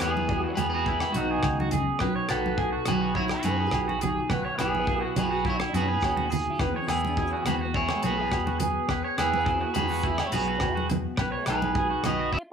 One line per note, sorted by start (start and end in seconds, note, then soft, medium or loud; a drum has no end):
0.00 0.45 E2 medium
0.00 1.45 E3 medium
0.00 0.87 B3 medium
0.00 0.55 E4 medium
0.00 2.02 G#4 medium
0.00 0.43 G#4 medium
0.00 0.28 B4 medium
0.00 cross-stick medium
0.00 closed hi-hat soft
0.00 low agogo medium
0.17 high conga medium
0.29 2.04 F#4 medium
0.29 0.44 G#4 medium
0.29 kick medium
0.43 0.55 F#4 medium
0.43 muted clean electric guitar stroke medium
0.55 1.02 E2 medium
0.55 1.97 G#3 medium
0.55 0.72 G#4 medium
0.55 0.69 B4 medium
0.55 closed hi-hat soft
0.55 low conga medium
0.55 low agogo medium
0.70 1.12 G#4 medium
0.70 1.11 B4 medium
0.74 0.87 F#4 medium
0.86 2.02 B3 medium
0.86 1.15 E4 medium
0.86 kick medium
1.00 cross-stick medium
1.00 low agogo medium
1.12 1.37 B1 medium
1.12 1.69 D#4 medium
1.12 1.67 F#4 medium
1.12 1.30 F#4 medium
1.12 closed hi-hat soft
1.12 high conga medium
1.16 1.99 B2 medium
1.31 1.58 G#4 medium
1.42 1.87 C#2 medium
1.42 1.73 D#3 medium
1.42 kick medium
1.42 cross-stick medium
1.42 low agogo medium
1.60 1.72 F#4 medium
1.60 high conga medium
1.71 2.02 C#3 medium
1.71 2.00 G#4 medium
1.71 closed hi-hat soft
1.71 high conga medium
1.71 low conga medium
1.99 2.12 B1 medium
1.99 3.45 B2 medium
1.99 2.89 F#3 medium
1.99 2.29 D#4 medium
1.99 2.15 B4 medium
1.99 kick medium
1.99 cross-stick medium
1.99 low agogo medium
2.04 2.59 F#4 medium
2.04 4.32 B4 medium
2.16 2.29 C#5 medium
2.29 2.74 B1 medium
2.29 3.19 D#4 medium
2.29 2.84 F#4 medium
2.29 2.88 A4 medium
2.29 2.57 B4 medium
2.29 cross-stick medium
2.29 closed hi-hat soft
2.29 low agogo medium
2.46 high conga medium
2.57 3.75 F#4 medium
2.57 2.72 G#4 medium
2.57 kick medium
2.72 3.00 F#4 medium
2.86 3.32 B1 loud
2.86 5.16 F#3 medium
2.86 3.15 G#4 medium
2.86 3.16 B4 medium
2.86 cross-stick medium
2.86 closed hi-hat soft
2.86 low conga medium
2.86 low agogo medium
3.02 3.15 F#4 medium
3.15 3.43 E4 medium
3.15 3.24 F#4 medium
3.15 3.24 C#5 loud
3.15 kick medium
3.19 4.03 D#4 medium
3.29 cross-stick medium
3.29 low agogo medium
3.43 3.66 F#2 medium
3.43 4.28 B2 medium
3.43 3.59 F#4 medium
3.43 3.98 G#4 medium
3.43 3.99 B4 medium
3.43 closed hi-hat medium
3.43 high conga medium
3.60 3.87 G#4 medium
3.71 4.17 B1 medium
3.71 kick medium
3.71 cross-stick medium
3.71 low agogo medium
3.75 4.88 F#4 medium
3.88 4.01 F#4 medium
3.88 high conga medium
4.01 4.28 D#4 medium
4.01 4.29 G#4 medium
4.01 closed hi-hat soft
4.01 high conga medium
4.01 low conga medium
4.29 4.42 B1 medium
4.29 5.72 B2 medium
4.29 4.44 B4 medium
4.29 6.61 B4 medium
4.29 kick medium
4.29 cross-stick medium
4.29 low conga medium
4.29 low agogo medium
4.45 4.57 C#5 medium
4.58 5.03 B1 medium
4.58 5.13 E4 medium
4.58 5.02 G#4 medium
4.58 4.86 B4 medium
4.58 cross-stick medium
4.58 closed hi-hat soft
4.58 low conga medium
4.58 low agogo medium
4.75 high conga medium
4.87 6.02 F#4 medium
4.87 5.01 G#4 medium
4.87 kick medium
5.01 5.29 F#4 medium
5.01 5.13 F#4 medium
5.16 5.61 B1 medium
5.16 7.47 F#3 medium
5.16 5.44 G#4 medium
5.16 5.48 B4 medium
5.16 closed hi-hat soft
5.16 high conga medium
5.16 low conga medium
5.16 low agogo medium
5.31 5.44 F#4 medium
5.45 6.31 D#4 medium
5.45 5.73 E4 medium
5.45 5.55 F#4 medium
5.45 kick medium
5.49 5.57 C#5 medium
5.60 cross-stick medium
5.60 low agogo medium
5.73 5.96 F#2 medium
5.73 6.57 B2 medium
5.73 5.88 F#4 medium
5.73 6.28 G#4 medium
5.73 6.29 B4 medium
5.73 closed hi-hat soft
5.73 high conga medium
5.89 6.16 G#4 medium
6.02 6.46 D#2 medium
6.02 6.64 F#4 medium
6.02 kick medium
6.02 cross-stick medium
6.02 low agogo medium
6.17 6.30 F#4 medium
6.17 high conga medium
6.31 6.57 D#4 medium
6.31 6.58 G#4 medium
6.31 closed hi-hat soft
6.31 low conga medium
6.59 6.71 E2 medium
6.59 8.87 E3 medium
6.59 8.88 G#4 medium
6.59 6.74 B4 medium
6.59 kick medium
6.59 cross-stick medium
6.59 low agogo medium
6.76 6.88 C#5 medium
6.88 7.32 E2 medium
6.88 7.77 B3 medium
6.88 7.42 E4 medium
6.88 7.42 G#4 medium
6.88 muted clean electric guitar stroke medium
6.88 cross-stick medium
6.88 closed hi-hat soft
6.88 low agogo medium
7.05 high conga medium
7.17 8.31 F#4 medium
7.17 7.32 G#4 medium
7.17 kick medium
7.33 7.60 F#4 medium
7.45 7.90 E2 medium
7.45 8.87 G#3 medium
7.45 7.54 G#4 medium
7.45 7.54 B4 medium
7.45 cross-stick medium
7.45 closed hi-hat soft
7.45 low conga medium
7.45 low agogo medium
7.61 7.74 F#4 medium
7.74 8.62 B3 medium
7.74 8.02 E4 medium
7.74 8.02 G#4 medium
7.74 8.05 C#5 loud
7.74 kick medium
7.89 cross-stick medium
7.89 low agogo medium
8.03 8.25 B1 medium
8.03 8.86 B2 medium
8.03 8.18 F#4 medium
8.03 8.58 G#4 medium
8.03 8.58 B4 medium
8.03 closed hi-hat soft
8.03 high conga medium
8.18 8.46 G#4 medium
8.31 8.76 E2 medium
8.31 8.92 F#4 medium
8.31 kick medium
8.31 cross-stick medium
8.31 low agogo medium
8.46 8.59 F#4 medium
8.46 high conga medium
8.60 9.19 B3 medium
8.60 8.88 G#4 medium
8.60 closed hi-hat medium
8.60 high conga medium
8.60 low conga medium
8.88 9.00 E2 medium
8.88 11.19 G#4 medium
8.88 9.04 B4 medium
8.88 muted nylon-string guitar stroke medium
8.88 kick medium
8.88 cross-stick medium
8.88 low agogo medium
9.04 9.18 C#5 medium
9.18 9.62 E2 medium
9.18 10.05 B3 medium
9.18 9.72 E4 medium
9.18 9.72 G#4 medium
9.18 9.46 B4 medium
9.18 cross-stick medium
9.18 closed hi-hat soft
9.18 low agogo medium
9.33 high conga medium
9.46 10.63 F#4 medium
9.46 9.61 G#4 medium
9.46 kick medium
9.61 9.89 F#4 medium
9.74 10.20 E2 medium
9.74 11.16 G#3 medium
9.74 10.23 G#4 medium
9.74 10.26 B4 loud
9.74 closed hi-hat soft
9.74 low conga medium
9.74 low agogo medium
9.90 10.04 F#4 medium
10.03 10.92 B3 medium
10.03 10.31 E4 medium
10.03 kick medium
10.18 cross-stick medium
10.18 low agogo medium
10.26 10.32 C#5 medium
10.32 10.55 B1 medium
10.32 11.15 B2 medium
10.32 10.47 F#4 medium
10.32 10.87 G#4 medium
10.32 10.86 B4 medium
10.32 closed hi-hat soft
10.32 high conga medium
10.48 10.74 F#4 medium
10.60 11.05 E2 medium
10.60 11.78 F#4 medium
10.60 kick medium
10.60 cross-stick medium
10.60 low agogo medium
10.75 10.89 F#4 medium
10.75 high conga medium
10.89 11.49 B3 medium
10.89 muted clean electric guitar stroke medium
10.89 closed hi-hat soft
10.89 high conga medium
10.89 low conga medium
11.17 11.30 B1 loud
11.17 11.31 B4 medium
11.17 muted nylon-string guitar stroke medium
11.17 kick medium
11.17 cross-stick medium
11.17 low agogo medium
11.21 12.39 B4 medium
11.32 11.46 C#5 medium
11.46 11.91 B1 medium
11.46 12.34 D#4 medium
11.46 11.75 B4 medium
11.46 12.06 B4 medium
11.46 cross-stick medium
11.46 closed hi-hat soft
11.46 low agogo medium
11.51 12.03 G#4 medium
11.62 high conga medium
11.75 12.39 F#4 medium
11.75 11.90 G#4 medium
11.75 kick medium
11.90 12.18 F#4 medium
12.03 12.39 B1 medium
12.03 12.39 F#3 medium
12.03 12.33 B4 medium
12.03 12.33 D#5 medium
12.03 cross-stick medium
12.03 closed hi-hat soft
12.03 low conga medium
12.03 low agogo medium
12.19 12.33 F#4 medium
12.33 12.39 D#4 medium
12.33 12.39 E4 medium
12.33 12.39 B4 medium
12.33 12.39 E5 medium
12.33 kick medium